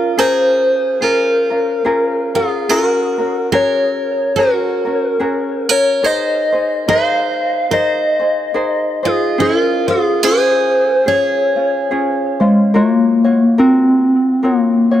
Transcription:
Already playing: C#4 F4 A#4
0.18 C#4 F4 G#4 A#4 C5
1.01 C#4 F4 G#4 A#4
1.50 C#4 F4 A#4
1.85 C#4 F4 G#4 A#4
2.35 C#4 F4 G#4 A#4
2.69 C#4 F#4 G#4 A#4
3.18 C#4 F#4 A#4
3.52 C#4 F#4 G#4 A#4 C#5
4.36 C#4 F#4 G#4 A#4
4.85 C#4 F#4 A#4
5.20 C#4 F#4 G#4 A#4
5.69 C#4 F#4 A#4 C#5
6.03 D#4 G#4 A#4 C5 D#5
6.52 D#4 G#4 C5
6.88 D#4 G#4 A#4 C5 F5
7.71 D#4 G#4 A#4 C5 D#5
8.19 D#4 G#4 C5
8.54 D#4 G#4 A#4 C5
9.03 D#4 F4 G#4 C5
9.38 C#4 E4 F4 G#4 A4 C5
9.58 F4 A#4
9.87 C#4 F4 G#4 C5
10.23 C#4 F4 G#4 C5
11.06 C#4 F4 G#4 C#5
11.56 C#4 F4
11.91 C#4 F4 G#4
12.40 G#3 C#4 F4 C5
12.74 A#3 F4 F#4 A#4 C#5
13.24 F4 F#4 C#5
13.58 C4 F4 F#4 A#4
14.43 A#3 F4 F#4 A#4 C#5
14.91 F4 F#4 C#5

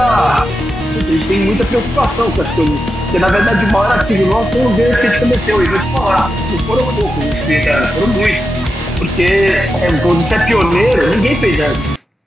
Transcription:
Already playing: D#1 D#2 A#2 D#3
0.08 D#5
0.16 C#2 D#2 A#2 A#4
0.28 D#2 A#2 G#4
0.38 D#1 D#2 A#2 D#3 A#4, kick, crash
0.49 F#4
0.58 D#1 D#2 A#2 D#4
0.69 D#2 A#2 F#4, kick
0.79 C#2 D#2 A#2 D#4, crash
1.01 D#1 D#2 A#2, kick
1.12 D#2 A#2
1.20 E1 E2 B2, snare, crash
1.24 E3
1.42 E1 E2 B2
1.53 E2 B2
1.62 E1 E2 B2 E3, kick, crash
1.84 E1 E2 B2
1.94 E2 B2
2.03 D#1 D#2 A#2 D#3, kick, crash
2.26 D#1 D#2 A#2
2.35 D#2 A#2, kick
2.46 D#1 D#2 A#2 A#5, crash
2.67 D#1 D#2 A#2, kick
2.77 D#2 A#2
2.87 D#1 D#2 A#2, snare, crash
3.08 D#1 D#2 A#2
3.18 D#2 A#2
3.28 D#1 D#2 A#2 C#6, kick, crash
3.49 C#2 D#2 A#2 A#5
3.59 D#2 A#2
3.69 D#1 D#2 A#2 D#3 G#5, kick, crash
3.90 D#1 D#2 A#2 D#5
4.01 D#2 A#2, kick
4.10 C#2 D#2 A#2 D#5, crash
4.32 D#1 D#2 A#2, kick
4.42 D#2 A#2
4.51 D#1 D#2 A#2, snare, crash
4.72 D#1 D#2 A#2
4.85 D#2 A#2
4.93 F#1 F#2 C#3 F#3, kick, crash
5.14 E1 F#2 C#3
5.24 F#2 C#3
5.33 D#1 D#2 A#2 D#3, kick, crash
5.54 D#1 D#2 A#2
5.64 D#2 A#2, kick
5.76 D#1 D#2 A#2 A#5, crash
5.97 D#1 D#2 A#2, kick
6.07 D#2 A#2
6.18 D#1 D#2 A#2, snare, crash
6.39 D#1 D#2 A#2
6.50 D#2 A#2
6.58 D#1 D#2 A#2 C#6, kick, crash
6.80 C#2 D#2 A#2 A#5
6.91 D#2 A#2
7.01 D#1 D#2 A#2 D#3 G#5, kick, crash
7.21 D#1 D#2 A#2 D#5
7.32 D#2 A#2, kick
7.42 C#2 D#2 A#2 D#5, crash
7.63 D#1 D#2 A#2, kick
7.75 D#2 A#2
7.83 E1 E2 B2 E3, snare, crash
8.03 E1 E2 B2
8.15 E2 B2
8.25 E1 E2 B2 E3, kick, crash
8.45 E1 E2 B2
8.57 E2 B2
8.66 D#1 D#2 A#2 D#3, kick, crash
8.86 D#1 D#2 A#2
8.97 D#2 A#2, kick
9.07 D#1 D#2 A#2, crash
9.27 D#1 D#2 A#2, kick
9.39 D#2 A#2
9.48 D#1 D#2 A#2 D#5, snare, crash
9.58 C#5
9.68 D#1 D#2 A#2 F#5
9.78 D#2 A#2 D#5
9.89 D#1 D#2 A#2 F#5, kick, crash
9.98 D#5
10.09 C#2 D#2 A#2 G#5
10.19 D#2 A#2 F#5
10.29 D#1 D#2 A#2 D#3 G#5, kick, crash
10.40 F#5
10.49 D#1 D#2 A#2 A#5
10.61 D#2 A#2 G#5, kick
10.71 C#2 D#2 A#2 A#5, crash
10.82 A5
10.91 D#1 D#2 A#2 G#5, kick
11.02 D#2 A#2 C#6
11.13 D#1 D#2 A#2 A#5, snare, crash
11.23 C#6
11.33 E1 D#2 A#2 C#6
11.45 D#2 A#2
11.54 F#1 F#2 C#3 F#3, kick, high tom
11.64 mid tom
11.73 D2 C#3, kick
11.78 F#2 C#3
11.85 F#2 C#3, floor tom

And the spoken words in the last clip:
a gente tem muita preocupação com as coisas. Porque, na verdade, o maior ativo nosso foi os erros que a gente cometeu. E vou te falar, não foram poucos esses 30 anos, foram muitos. Porque é, quando você é pioneiro, ninguém fez antes.